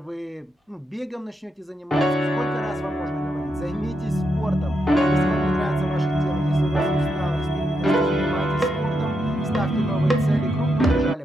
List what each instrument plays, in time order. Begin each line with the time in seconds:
1.91 grand piano D3 D4
1.95 ambient pad D2 D3 F#3 E5, grand piano E4 F#4
2.01 grand piano C#5
4.87 grand piano D3 D4
4.92 grand piano E4 F4
4.97 grand piano C#5
5.01 grand piano F#4
6.75 grand piano D3 D4 E4 F#4
6.80 grand piano E5
7.84 ambient pad G2 F3 A3 B3, grand piano G3 D4 E4
7.88 ambient pad D3, grand piano F4 A4
7.93 grand piano B4
8.62 cross-stick
9.55 cross-stick
10.10 cross-stick
10.80 grand piano C3 G3
10.84 grand piano D4 E4, kick
10.90 grand piano B4